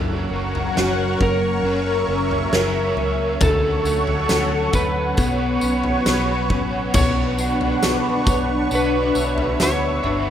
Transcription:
Already playing: fingered electric bass F#1, overdriven electric guitar F#2 C#3 F#3 A#3 C#4, clean electric guitar F#2, analog synth pad A#4 C#5 F#5 C#6
0.31 fingered electric bass F#1, clean electric guitar A#3
0.55 floor tom
0.76 fingered electric bass F#1, clean electric guitar C#4, electric slide guitar F#4, snare
1.21 fingered electric bass F#1, clean electric guitar A#3, electric slide guitar A#4, kick
1.63 fingered electric bass F#1, overdriven electric guitar C#3 F#3, clean electric guitar C#3, analog synth pad E5
1.68 overdriven electric guitar A#3 C#4
2.08 fingered electric bass F#1, clean electric guitar C#4
2.31 floor tom
2.53 fingered electric bass F#1, overdriven electric guitar C#3 F#3 A#3, clean electric guitar F#3, electric slide guitar A#4, snare
2.58 overdriven electric guitar C#4
2.96 fingered electric bass C#2, clean electric guitar C#4, floor tom
3.40 fingered electric bass D2, overdriven electric guitar D3 F#3, clean electric guitar D3, analog synth pad A4 C#5 F#5 C#6, electric slide guitar A4, kick, floor tom, tambourine
3.45 overdriven electric guitar A3 C#4
3.85 fingered electric bass D2, clean electric guitar A3, tambourine
4.07 floor tom
4.29 fingered electric bass D2, clean electric guitar C#4, snare, tambourine
4.73 fingered electric bass D2, clean electric guitar A3, electric slide guitar B4, kick, tambourine
5.17 fingered electric bass B1, overdriven electric guitar B2 F#3 B3, clean electric guitar B2, analog synth pad B4 C#5 C#6, kick, tambourine
5.22 overdriven electric guitar C#4
5.61 fingered electric bass B1, clean electric guitar C#4, tambourine
5.84 floor tom
6.06 fingered electric bass B1, overdriven electric guitar B2 F#3 B3, clean electric guitar F#3, snare, tambourine
6.11 overdriven electric guitar C#4
6.50 fingered electric bass A1, clean electric guitar C#4, kick, floor tom
6.93 fingered electric bass B1, overdriven electric guitar B2 F#3 B3, clean electric guitar B2, analog synth pad D4 B4 F#5 C#6, electric slide guitar C#5, kick, floor tom, crash, tambourine
6.98 overdriven electric guitar D4 F#4 C#5
7.38 clean electric guitar D4, tambourine
7.61 floor tom
7.83 clean electric guitar F#4, snare, tambourine
8.26 fingered electric bass B1, clean electric guitar C#5, kick, tambourine
8.71 fingered electric bass B1, overdriven electric guitar B3 D4 F#4, clean electric guitar F#4, analog synth pad E5, tambourine
8.75 electric slide guitar B4, overdriven electric guitar C#5
9.15 fingered electric bass B1, clean electric guitar C#5, tambourine
9.38 floor tom
9.60 fingered electric bass D2, clean electric guitar F#4, electric slide guitar C#5, snare, tambourine
10.03 fingered electric bass G1, clean electric guitar D4, overdriven electric guitar D4 F#4 C#5, floor tom
10.08 overdriven electric guitar B3
10.27 electric slide guitar B4

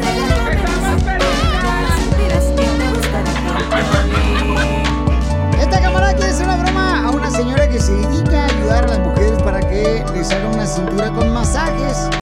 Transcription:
Already playing: 808-style bass F#1, analog synth pad E3 A#3 C#4 F#4, synth texture A#3 F#4 E5
0.06 synth pluck F#5, closed hi-hat
0.30 808-style bass F#1, synth pluck E5, kick, closed hi-hat
0.53 808-style bass F#1, kick, closed hi-hat
0.75 closed hi-hat
0.87 808-style bass F#2
0.98 808-style bass F#1, kick, closed hi-hat
1.21 synth pluck C#5, clap, closed hi-hat
1.43 808-style bass F#1, kick, closed hi-hat
1.49 closed hi-hat
1.55 closed hi-hat
1.61 closed hi-hat
1.67 closed hi-hat
1.89 808-style bass F#1, kick, closed hi-hat
2.00 closed hi-hat
2.12 808-style bass B1, analog synth pad D3 A3 B3 D4, synth texture A3 D4 C#6, harp C#5, kick, closed hi-hat, crash
2.34 808-style bass B1, harp D4, kick, closed hi-hat
2.57 synth pluck C#5, closed hi-hat
2.80 closed hi-hat
3.03 harp B4, clap, closed hi-hat
3.26 harp A5, closed hi-hat
3.48 harp C#6, closed hi-hat
3.60 cross-stick
3.71 synth pluck E5, closed hi-hat
3.93 808-style bass B1, synth pluck D5, kick, closed hi-hat
4.16 808-style bass B1, harp B4, kick, closed hi-hat
4.39 harp D5, closed hi-hat
4.62 harp A5, closed hi-hat
4.84 harp C#6, clap, closed hi-hat
5.07 808-style bass B1, harp D5, kick, closed hi-hat
5.30 808-style bass F#2, harp A5, closed hi-hat
5.52 808-style bass B1, harp C#5, kick, cross-stick, closed hi-hat
5.75 808-style bass B1, synth texture B4, harp C#5, kick, closed hi-hat
5.98 808-style bass B1, harp D4, kick, closed hi-hat
6.21 synth pluck C#5, closed hi-hat
6.44 closed hi-hat
6.66 harp B4, clap, closed hi-hat
6.89 harp A5, closed hi-hat
7.12 harp C#6, closed hi-hat
7.24 cross-stick
7.34 synth pluck E5, closed hi-hat
7.57 808-style bass B1, synth pluck D5, kick, closed hi-hat
7.80 808-style bass B1, harp B4, kick, closed hi-hat
8.03 harp D4, closed hi-hat
8.14 808-style bass B2
8.26 808-style bass B1, harp A5, kick, closed hi-hat
8.48 harp C#5, synth pluck C#5, clap, closed hi-hat
8.71 808-style bass B1, harp F#5, kick, closed hi-hat
8.77 closed hi-hat
8.82 cross-stick, closed hi-hat
8.88 closed hi-hat
8.93 harp A5, closed hi-hat
9.16 808-style bass B1, harp C#5, kick, cross-stick, closed hi-hat
9.28 closed hi-hat
9.39 808-style bass E1, analog synth pad D3 G3 E4 F#5, synth texture G3 F#4 D5, harp G4, kick, closed hi-hat
9.62 808-style bass E1, harp D5, kick, closed hi-hat
9.84 synth pluck D5, closed hi-hat
10.08 closed hi-hat
10.30 harp D5, clap, closed hi-hat
10.53 harp F#5, closed hi-hat
10.76 harp G4, closed hi-hat
10.87 cross-stick
10.98 synth pluck E5, closed hi-hat
11.21 808-style bass E1, synth pluck D5, kick, closed hi-hat
11.44 808-style bass E1, harp G4, kick, closed hi-hat
11.66 harp D5, closed hi-hat
11.89 harp F#5, closed hi-hat
12.12 harp G4, clap, closed hi-hat

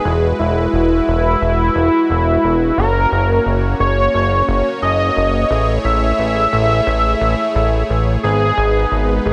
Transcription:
Already playing: supersaw synth G#3 B4, analog synth lead G#4
0.05 analog synth bass E1, supersaw synth E4 F#4
0.39 analog synth bass E1, analog synth lead E4
0.73 analog synth bass E1
1.07 analog synth bass E1
1.42 analog synth bass E1
1.76 analog synth bass E1
2.10 analog synth bass E1
2.44 analog synth bass E1
2.78 analog synth bass F#1, supersaw synth A#3 C#4 C#5, analog synth lead A#4
3.12 analog synth bass F#1
3.46 analog synth bass F#1
3.80 analog synth bass F#1, analog synth lead C#5
4.14 analog synth bass F#1
4.48 analog synth bass F#1
4.82 analog synth bass F#1, analog synth lead D#5
5.16 analog synth bass F#1
5.50 analog synth bass A1, supersaw synth A3 E4 G#4
5.84 analog synth bass A1, analog synth lead E5
6.19 analog synth bass A1
6.53 analog synth bass A1
6.87 analog synth bass A1
7.21 analog synth bass A1
7.55 analog synth bass A1
7.89 analog synth bass A1
8.23 analog synth bass G#1, supersaw synth G#3 B3 D#4 B4, analog synth lead G#4
8.58 analog synth bass G#1
8.92 analog synth bass G#1
9.25 analog synth bass G#1, analog synth lead G#4

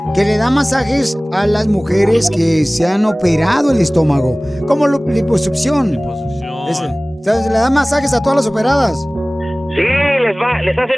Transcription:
0.05 fingered electric bass D#2, tine electric piano D#3 A#3 G4, vibraphone G5
0.09 tine electric piano C#5
0.79 fingered electric bass C#2
0.94 tine electric piano D#3 A#3 G4
0.99 tine electric piano A#4
1.43 fingered electric bass D#2
1.86 fingered electric bass G#1, tine electric piano G#3 D#4 F#4
1.91 tine electric piano B4
2.61 fingered electric bass A#1
2.80 tine electric piano D#5 F#5
3.08 tine electric piano B4 D#5
3.24 fingered electric bass G#1, tine electric piano G#4 B4
3.53 tine electric piano F4 G#4
3.68 fingered electric bass D#2, tine electric piano D#3 A#3 F#4
3.73 tine electric piano C#5
4.16 vibraphone D#5
4.43 fingered electric bass C#2
4.58 tine electric piano D#3 A#3 F#4, vibraphone C#5
4.63 tine electric piano G#4
5.05 fingered electric bass D#2, tine electric piano D#3 A#3 F#4, vibraphone C#5
5.09 tine electric piano C#5
5.51 vibraphone D#5
5.97 vibraphone F5
6.25 fingered electric bass C#2
6.42 vibraphone F#5
6.88 fingered electric bass D#2, vibraphone F5
7.32 fingered electric bass D#2, tine electric piano D#3 G3 A#3, vibraphone G5
7.36 tine electric piano C#5
7.79 vibraphone G#5
8.07 fingered electric bass C#2
8.24 tine electric piano D#3 A#3 G4, vibraphone A#5
8.28 tine electric piano C#5
8.70 fingered electric bass D#2
9.13 fingered electric bass D#2, tine electric piano D#3 A#3 F#4
9.17 tine electric piano C#5
9.88 fingered electric bass F2
10.52 fingered electric bass D#2

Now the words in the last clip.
que le da masajes a las mujeres que se han operado el estómago, como lo- liposucción. Liposucción. Ese. O sea, le da masajes a todas las operadas. Sí, les va, les hace